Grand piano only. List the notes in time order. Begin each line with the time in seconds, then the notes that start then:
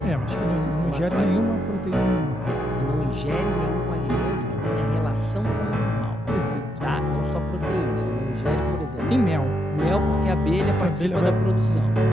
0.10 G#1
0.18 A1
0.23 A#1
0.29 B1 B2 F#3 B3 D#4 A4
1.10 F#1 F#2 F#3 B3 D#4
1.14 A4
1.92 B1 B2 F#3 B3 D#4 A4
2.27 G#1
2.35 A1
2.41 A#1
2.45 B1 B2 E3 G#3 B3 G#4
3.28 B1 B2 E3 G#3 B3
3.32 G#4
4.09 B1 B2 E3 G#3 B3 G#4
4.43 F#1
4.50 G1
4.58 G#1
4.62 A1 A2 E3 A3 D4 A4
5.44 E1 E2 E3 A3 D4 A4
5.73 A1 A2 E3 A3 C#4 A4
6.27 E1 E2 E3 A3 C#4 A4
6.80 D2 D3 E3 A3 D4 F#4
7.61 A1 A2 E3 A3 D4
7.65 F#4
8.45 D2 D3 E3 A3 D4 F#4
8.98 G1 G2 D3 G3 B3 G4
9.78 D2 D3 G3 B3 G4
10.59 G1 G2 D3 G3 B3 G4
11.13 A1 A2 D3 F#3 A3 F#4
11.96 A1 A2 D3 F#3 A3 F#4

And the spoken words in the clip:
É, mas que não, não ingere classe... nenhuma proteína animal. É, que não ingere nenhum alimento que tenha relação com o animal. Perfeito. Tá? Não só proteína, ele não ingere, por exemplo... Nem mel. Mel porque a abelha porque participa a abelha vai... da produção. Exato.